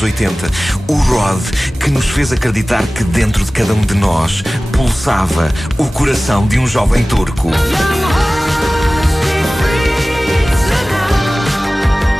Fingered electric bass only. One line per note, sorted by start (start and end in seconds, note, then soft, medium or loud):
0.07 0.24 C2 medium
0.28 0.45 F2 medium
0.49 0.66 F2 medium
0.69 0.86 G2 medium
0.92 1.08 G2 medium
1.11 1.45 A#2 medium
1.53 1.70 C2 medium
1.74 1.91 C2 medium
1.95 2.12 D#2 medium
2.16 2.33 D#2 medium
2.37 2.54 A#1 medium
2.57 2.74 A#1 medium
2.78 2.95 C2 medium
3.00 3.17 C2 medium
3.21 3.38 C2 medium
3.43 3.59 C2 medium
3.64 3.80 F2 medium
3.84 4.00 F2 medium
4.05 4.21 G2 medium
4.24 4.41 G2 medium
4.46 4.80 A#2 medium
4.88 5.04 C2 medium
5.10 5.26 C2 medium
5.31 5.47 D#2 medium
5.50 5.67 D#2 medium
5.71 5.88 A#1 medium
5.93 6.09 A#1 medium
6.14 6.30 C2 medium
6.34 6.51 C2 medium
6.54 6.71 F1 medium
6.76 6.92 F1 medium
6.97 7.13 A#1 medium
7.17 7.33 A#1 medium
7.38 7.55 C2 medium
7.60 7.76 C2 medium
7.79 8.12 D#2 medium
8.21 8.38 F1 medium
8.43 8.59 F1 medium
8.62 8.79 G#1 medium
8.83 9.00 G#1 medium
9.03 9.20 D#2 medium
9.24 9.41 D#2 medium
9.46 9.62 F1 medium
9.65 9.82 B1 medium
9.86 10.03 C2 medium
10.07 10.24 C2 medium
10.27 10.44 F2 medium
10.47 10.65 F2 medium
10.69 10.86 G2 medium
10.90 11.07 G2 medium
11.11 11.45 A#2 medium